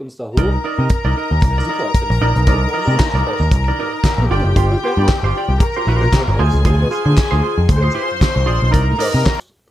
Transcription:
0.37 picked electric bass C2, clean electric guitar D#4 A#4 D5, string section A#4 A#5, kick, closed hi-hat
0.52 muted clean electric guitar stroke
0.64 clean electric guitar D#4 A#4 D5
0.79 picked electric bass C3, clean electric guitar D#4 A#4 D#5
0.90 kick, closed hi-hat
1.05 picked electric bass C2, clean electric guitar D#4 A#4 D5
1.17 clean electric guitar D#4 A#4 D#5
1.31 picked electric bass D#2, muted clean electric guitar stroke
1.42 picked electric bass C2, muted clean electric guitar stroke, kick, closed hi-hat
1.58 clean electric guitar D#4 A#4 D5
1.69 clean electric guitar D#4 A#4 D5
1.84 muted clean electric guitar stroke
1.95 kick, closed hi-hat
2.10 picked electric bass A#1, muted clean electric guitar stroke
2.21 picked electric bass A#1, clean electric guitar D#4 A#4 D5
2.36 picked electric bass B1, muted clean electric guitar stroke
2.47 picked electric bass C2, clean electric guitar D#4 A#4 D5, kick, closed hi-hat
2.62 muted clean electric guitar stroke
2.73 clean electric guitar D#4 A#4 D5
2.88 picked electric bass C3, clean electric guitar D#4 A#4 D5
2.99 muted clean electric guitar stroke, kick, snare, clap, closed hi-hat
3.14 picked electric bass C2, clean electric guitar D#4 A#4 D5
3.26 clean electric guitar D#4 A#4 D5
3.40 picked electric bass D#2, muted clean electric guitar stroke
3.51 picked electric bass C2, muted clean electric guitar stroke, kick, closed hi-hat
3.68 clean electric guitar D#4 A#4 D5
3.79 clean electric guitar D#4 A#4 D5
3.94 muted clean electric guitar stroke
4.04 muted clean electric guitar stroke, kick, snare, clap, closed hi-hat
4.18 picked electric bass A#1, muted clean electric guitar stroke
4.29 picked electric bass G1, clean electric guitar F4 G4 D5, string section G4 G5
4.45 picked electric bass F#1, muted clean electric guitar stroke
4.56 picked electric bass G1, clean electric guitar F4 G4 C5, kick, closed hi-hat
4.72 muted clean electric guitar stroke
4.83 clean electric guitar F4 G4 C5
4.97 picked electric bass G2, clean electric guitar F4 G4 D5
5.08 muted clean electric guitar stroke, kick, snare, clap, closed hi-hat
5.23 picked electric bass G1, clean electric guitar F4 G4 C5
5.36 clean electric guitar F4 G4 D5
5.49 picked electric bass C2, muted clean electric guitar stroke
5.59 string section A#4 A#5, muted clean electric guitar stroke, kick, closed hi-hat
5.76 clean electric guitar F4 G4 C5
5.87 picked electric bass A#1, clean electric guitar F4 G4 C5
6.02 muted clean electric guitar stroke
6.13 kick, snare, clap, closed hi-hat
6.28 picked electric bass G1, muted clean electric guitar stroke
6.38 picked electric bass D2, clean electric guitar F4 G#4 C5, string section G#4 G#5
6.54 picked electric bass C#2, muted clean electric guitar stroke
6.65 picked electric bass D2, clean electric guitar F4 G#4 C5, kick, closed hi-hat
6.80 muted clean electric guitar stroke
6.91 clean electric guitar F4 G#4 C5
7.05 picked electric bass D3, clean electric guitar F4 G#4 C5
7.17 muted clean electric guitar stroke, kick, snare, clap, closed hi-hat
7.31 picked electric bass D2, clean electric guitar F4 G#4 C5
7.43 clean electric guitar F4 G#4 C5
7.58 picked electric bass F2, muted clean electric guitar stroke
7.69 picked electric bass D2, string section C5 C6, muted clean electric guitar stroke, kick, closed hi-hat
7.82 clean electric guitar F4 G#4 C5
7.94 clean electric guitar F4 G#4 C5
8.10 muted clean electric guitar stroke
8.20 muted clean electric guitar stroke, kick, snare, clap, closed hi-hat
8.35 picked electric bass C2, muted clean electric guitar stroke
8.46 picked electric bass A#1, clean electric guitar F4 G#4 D5
8.60 picked electric bass B1, muted clean electric guitar stroke
8.71 picked electric bass C2, clean electric guitar D#4 A#4 D5, string section A#4 A#5, kick, closed hi-hat
8.86 muted clean electric guitar stroke
8.99 clean electric guitar D#4 A#4 D5, open hi-hat
9.13 picked electric bass C3, clean electric guitar D#4 A#4 D#5
9.25 muted clean electric guitar stroke, kick, snare, clap, closed hi-hat

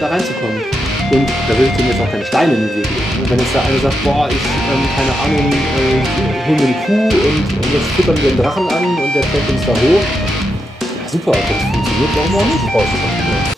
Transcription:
Already playing: lead electric guitar C5
0.19 snare, ride bell
0.73 fingered electric bass C1, distorted electric guitar C2 G2, kick, ride bell
0.86 fingered electric bass G#1, distorted electric guitar G#2 D#3, kick
0.99 fingered electric bass C1, distorted electric guitar C2 G2, lead electric guitar F5, kick
1.13 fingered electric bass C1, distorted electric guitar C2 G2, kick
1.25 fingered electric bass D#1, distorted electric guitar D#2 A#2 D#3, snare, ride bell
1.52 fingered electric bass C1, distorted electric guitar C2 G2, kick
1.66 fingered electric bass C1, distorted electric guitar C2 G2, kick
1.78 fingered electric bass G#1, distorted electric guitar G#2 D#3, kick, ride bell
1.92 fingered electric bass C1, distorted electric guitar C2 G2, kick
2.07 lead electric guitar D#5
2.22 lead electric guitar C5
2.32 lead electric guitar C5, snare, ride bell
2.84 fingered electric bass C1, distorted electric guitar C2 G2, kick, ride bell
2.98 fingered electric bass G#1, distorted electric guitar G#2 D#3, kick
3.12 fingered electric bass C1, distorted electric guitar C2 G2, kick
3.25 fingered electric bass C1, distorted electric guitar C2 G2, kick
3.37 fingered electric bass D#1, distorted electric guitar D#2 A#2, snare, ride bell
3.42 distorted electric guitar D#3
3.65 fingered electric bass C1, distorted electric guitar C2 G2, kick
3.79 fingered electric bass C1, distorted electric guitar C2 G2, kick
3.90 fingered electric bass G#1, distorted electric guitar G#2 D#3, kick, ride bell
4.04 fingered electric bass C1, distorted electric guitar C2 G2, kick
4.30 fingered electric bass C#1, distorted electric guitar C#2 G#2, kick
4.44 fingered electric bass F#1, distorted electric guitar F#2 C#3, lead electric guitar G5 A#5, snare, ride bell
4.57 fingered electric bass A#1, distorted electric guitar A#2 F3 A#3, kick
4.72 lead electric guitar G5 A#5
4.85 fingered electric bass F#1, distorted electric guitar F#2 C#3, kick
4.98 fingered electric bass C1, distorted electric guitar C2 G2, lead electric guitar G5 A#5, kick, crash
5.11 fingered electric bass G#1, distorted electric guitar G#2 D#3, kick
5.24 fingered electric bass C1, distorted electric guitar C2 G2, lead electric guitar D#5 G5, kick
5.38 fingered electric bass C1, distorted electric guitar C2 G2, kick
5.51 fingered electric bass D#1, distorted electric guitar D#2 A#2 D#3, lead electric guitar D#5 G5, snare, ride bell
5.76 fingered electric bass C1, distorted electric guitar C2 G2, lead electric guitar D#5 G5, kick
5.91 fingered electric bass C1, distorted electric guitar C2 G2, kick
6.04 fingered electric bass G#1, distorted electric guitar G#2 D#3, lead electric guitar C5 F5, kick, ride bell
6.17 fingered electric bass C1, distorted electric guitar C2 G2, kick
6.31 lead electric guitar C5 F5
6.57 lead electric guitar C5 F5, snare, ride bell
6.85 lead electric guitar C5
7.10 fingered electric bass C1, distorted electric guitar C2 G2, kick, ride bell
7.24 fingered electric bass G#1, distorted electric guitar G#2 D#3, kick
7.37 fingered electric bass C1, distorted electric guitar C2 G2, kick
7.49 fingered electric bass C1, distorted electric guitar C2 G2, kick
7.63 fingered electric bass D#1, distorted electric guitar D#2 A#2 D#3, snare, ride bell
7.90 fingered electric bass C1, distorted electric guitar C2 G2, kick
8.03 fingered electric bass C1, distorted electric guitar C2 G2, kick
8.16 fingered electric bass G#1, distorted electric guitar G#2 D#3, kick, ride bell
8.29 fingered electric bass C1, distorted electric guitar C2 G2, kick
8.45 lead electric guitar C6
8.58 lead electric guitar A#5
8.70 lead electric guitar G5, snare, ride bell
8.83 lead electric guitar A#5
8.98 lead electric guitar G5
9.22 fingered electric bass C1, distorted electric guitar C2 G2, lead electric guitar D#5, kick, ride bell
9.35 fingered electric bass G#1, distorted electric guitar G#2 D#3, kick
9.49 fingered electric bass C1, distorted electric guitar C2 G2, kick
9.62 fingered electric bass C1, distorted electric guitar C2 G2, kick
9.75 fingered electric bass D#1, distorted electric guitar D#2 A#2 D#3, snare, ride bell
10.02 fingered electric bass C1, distorted electric guitar C2 G2, kick
10.15 fingered electric bass C1, distorted electric guitar C2 G2, kick
10.27 fingered electric bass G#1, distorted electric guitar G#2 D#3, kick, ride bell
10.40 fingered electric bass C1, distorted electric guitar C2 G2, kick
10.81 snare, ride bell
11.33 fingered electric bass C1, distorted electric guitar C2 G2, lead electric guitar F5, kick, ride bell
11.47 fingered electric bass G#1, distorted electric guitar G#2 D#3, kick
11.51 lead electric guitar G5
11.61 fingered electric bass C1, distorted electric guitar C2 G2, lead electric guitar A#5, kick
11.73 fingered electric bass C1, distorted electric guitar C2 G2, kick
11.86 fingered electric bass D#1, distorted electric guitar D#2 A#2 D#3, snare, ride bell
12.13 fingered electric bass C1, distorted electric guitar C2 G2, kick
12.25 fingered electric bass C1, distorted electric guitar C2 G2, kick
12.39 fingered electric bass G#1, distorted electric guitar G#2 D#3, kick, ride bell
12.52 fingered electric bass C1, distorted electric guitar C2 G2, kick
12.68 lead electric guitar G5
12.79 fingered electric bass C#1, distorted electric guitar C#2 G#2
12.91 fingered electric bass F#1, distorted electric guitar F#2 C#3, snare
12.96 lead electric guitar G5
13.05 fingered electric bass A#1, distorted electric guitar A#2 F3 A#3, lead electric guitar F5, high tom
13.19 lead electric guitar G5, mid tom
13.32 fingered electric bass F#1, distorted electric guitar F#2 C#3, floor tom
13.45 fingered electric bass C1, distorted electric guitar C2 G2, kick, crash

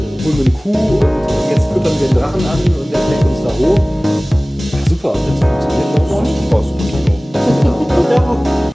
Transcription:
Already playing: analog synth bass G#1
0.19 open hi-hat, high conga
0.33 analog synth bass G#1, low conga
0.47 kick
0.73 analog synth bass D#1, tine electric piano B2 D#3 F#3 G#3 D#4, open hi-hat
0.88 analog synth bass G#1, low conga
1.00 tine electric piano B2 D#3 F#3 G#3 D#4, kick
1.28 analog synth bass G#1, open hi-hat
1.57 kick
1.71 analog synth bass G#1
1.84 open hi-hat
2.11 analog synth bass G#1, kick
2.39 open hi-hat, high conga
2.53 analog synth bass G#1, low conga
2.67 kick
2.93 analog synth bass D#1, tine electric piano B2 D#3 F#3 G#3 D#4, open hi-hat
3.08 analog synth bass G#1, low conga
3.22 kick
3.49 analog synth bass G#1, open hi-hat
3.62 tine electric piano B2 D#3 F#3 G#3 D#4
3.77 kick
4.04 analog synth bass G#2, tine electric piano B2 D#3 F#3 G#3 D#4, open hi-hat
4.18 analog synth bass F#1
4.32 analog synth bass C#2, kick
4.59 open hi-hat, high conga
4.72 analog synth bass C#2, low conga
4.87 kick
5.14 analog synth bass G#1, tine electric piano C#3 E3 F#3 B3 D#4, open hi-hat
5.28 analog synth bass C#2, low conga
5.41 tine electric piano C#3 E3 F#3 B3 D#4, kick
5.69 analog synth bass C#2, open hi-hat
5.97 kick
6.11 analog synth bass C#2
6.25 open hi-hat
6.52 analog synth bass C#2, kick
6.79 open hi-hat, high conga
6.93 analog synth bass C#2, low conga
7.07 kick
7.34 analog synth bass G#1, tine electric piano C#3 E3 F#3 B3 D#4, open hi-hat
7.48 analog synth bass C#2, low conga
7.62 kick
7.89 analog synth bass C#2, tine electric piano C#3 E3 F#3 B3 D#4, open hi-hat
8.03 tine electric piano C#3 E3 F#3 B3 C#4
8.17 kick
8.31 analog synth bass C#2
8.44 tine electric piano C#3 E3 F#3 B3 D#4, open hi-hat

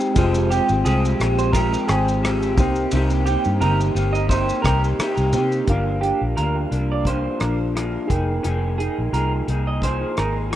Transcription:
Already playing: tine electric piano G#3 C4 D#4 G4 C5, clean electric guitar C4 D#4 G4
0.00 shaker
0.14 fingered electric bass F1, clean electric guitar F3 G#3, tine electric piano G#3 C4 F4 G4, kick, ride, shaker
0.18 clean electric guitar C4 G4, tine electric piano C5
0.34 shaker
0.50 clean electric guitar C4 G4, ride, shaker
0.54 clean electric guitar G#3
0.69 fingered electric bass G#1, shaker
0.85 fingered electric bass C2, clean electric guitar F3 G#3 C4 G4 G#4, ride, shaker
1.05 shaker
1.19 fingered electric bass A#1, clean electric guitar G#3 C4 G4, cross-stick, ride, shaker
1.39 clean electric guitar C5, shaker
1.53 clean electric guitar F3 G#3 C4 G4 A#4, kick, ride, shaker
1.74 shaker
1.88 fingered electric bass G#1, clean electric guitar C4 G4 G#4, cross-stick, ride, shaker
1.92 clean electric guitar G#3
2.08 shaker
2.23 clean electric guitar F3 G#3 C4 G4, cross-stick, ride, shaker
2.42 shaker
2.55 fingered electric bass C2, tine electric piano A#3 C4 D#4, clean electric guitar D#4 G4, kick, ride, shaker
2.59 clean electric guitar A#3, tine electric piano G4 C5
2.75 shaker
2.91 fingered electric bass C2, clean electric guitar C3 A#3 D#4 G4, ride, shaker
3.10 shaker
3.26 clean electric guitar D#4 G4, ride, shaker
3.30 clean electric guitar A#3
3.44 fingered electric bass G2, shaker
3.60 fingered electric bass G1, clean electric guitar C3 A#3 D#4 G4 A#4, ride, shaker
3.81 shaker
3.95 fingered electric bass G1, clean electric guitar A#3 D#4 G4, ride, shaker
4.13 clean electric guitar D#5, shaker
4.29 clean electric guitar C3 A#3 D#4 G4 C5, kick, ride, shaker
4.49 shaker
4.62 fingered electric bass C2, clean electric guitar D#4 G4 A#4, kick, cross-stick, ride, shaker
4.67 clean electric guitar A#3
4.84 shaker
4.99 clean electric guitar C3 A#3 D#4 G4, muted fingered electric bass stroke, cross-stick, ride, shaker
5.17 fingered electric bass C2, shaker
5.32 fingered electric bass C3, tine electric piano A#3 C4 D#4 G4 C5, clean electric guitar D#4 G4, ride, shaker
5.37 clean electric guitar A#3
5.52 shaker
5.64 fingered electric bass G1, tine electric piano D4 G4 A#4, kick, closed hi-hat
5.69 clean electric guitar G2 F3 A#3 D4, tine electric piano F5
6.01 clean electric guitar A#3 D4 G4, closed hi-hat
6.05 clean electric guitar F3
6.21 fingered electric bass A#1
6.36 fingered electric bass D2, clean electric guitar G2 F3 A#3 D4 A#4, closed hi-hat
6.71 fingered electric bass C2, clean electric guitar A#3 D4, closed hi-hat
6.76 clean electric guitar F3
6.92 clean electric guitar D5
7.05 clean electric guitar G2 F3 A#3 C5, kick, closed hi-hat
7.09 clean electric guitar D4
7.40 fingered electric bass A#1, clean electric guitar F3 A#3 D4 A#4, cross-stick, closed hi-hat
7.74 clean electric guitar G2 F3 A#3 D4, cross-stick, closed hi-hat
8.06 fingered electric bass F1, tine electric piano D#4 G#4 A#4, clean electric guitar D#4 G#4, kick
8.10 clean electric guitar A#3, tine electric piano G5, closed hi-hat
8.43 fingered electric bass F1, clean electric guitar F3 A#3 D#4 G#4, closed hi-hat
8.78 clean electric guitar D#4 G#4, closed hi-hat
8.82 clean electric guitar A#3
8.98 fingered electric bass A#1
9.13 fingered electric bass C2, clean electric guitar F3 A#3 D#4 G#4 A#4, closed hi-hat
9.47 fingered electric bass C2, clean electric guitar A#3 D#4 G#4, closed hi-hat
9.67 clean electric guitar D#5
9.82 clean electric guitar F3 A#3 D#4 G#4 C5, kick, closed hi-hat
10.16 fingered electric bass G#1, clean electric guitar A#3 D#4 G#4 A#4, cross-stick, closed hi-hat
10.51 clean electric guitar F3 A#3

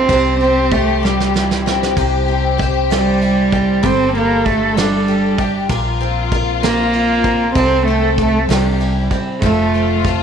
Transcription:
Already playing: cello C4, steel-string acoustic guitar D4 F4
0.07 fingered electric bass C2, steel-string acoustic guitar C3 C5, violin section G4, kick, ride
0.41 steel-string acoustic guitar C4, cello C4, ride
0.71 cello A3, steel-string acoustic guitar C5, kick, ride
1.03 steel-string acoustic guitar G3, cello G3, snare
1.20 snare
1.34 steel-string acoustic guitar E4, snare
1.51 snare
1.65 steel-string acoustic guitar C4, violin section G4, snare
1.83 snare
1.97 fingered electric bass C2, steel-string acoustic guitar C3 C5, kick, ride
2.28 steel-string acoustic guitar C4, ride
2.58 steel-string acoustic guitar C5, kick, snare, ride
2.90 steel-string acoustic guitar G3, cello G3, snare, ride
3.21 steel-string acoustic guitar E4, ride
3.52 steel-string acoustic guitar C4, kick, ride
3.83 fingered electric bass G1, steel-string acoustic guitar G3, cello C4, violin section A4, kick, ride
4.15 cello A#3, steel-string acoustic guitar D4, ride
4.45 cello A3, kick, ride
4.76 cello G3, steel-string acoustic guitar D4, snare, ride
5.08 steel-string acoustic guitar G4, ride
5.38 steel-string acoustic guitar D4, violin section G4, kick, ride
5.69 fingered electric bass A#1, steel-string acoustic guitar A#2 A#4, violin section F4, kick, ride
6.01 steel-string acoustic guitar C4, ride
6.31 steel-string acoustic guitar A#4, kick, ride
6.63 steel-string acoustic guitar A#3, cello A#3, snare, ride
6.93 steel-string acoustic guitar F4, ride
7.24 steel-string acoustic guitar C4, kick, ride
7.55 fingered electric bass C2, steel-string acoustic guitar C3 A4, cello C4, violin section A4, kick, ride
7.87 cello A3, steel-string acoustic guitar C4, ride
8.18 cello A3, steel-string acoustic guitar A4, kick, ride
8.49 fingered electric bass C2, steel-string acoustic guitar C3, cello G3, violin section G4, snare, ride
8.80 steel-string acoustic guitar E4, ride
9.11 steel-string acoustic guitar C4, kick, ride
9.41 fingered electric bass F1, steel-string acoustic guitar F3 A4, cello A3, violin section F4, kick, ride
9.74 steel-string acoustic guitar C4, ride
10.04 steel-string acoustic guitar A4, kick, snare, ride

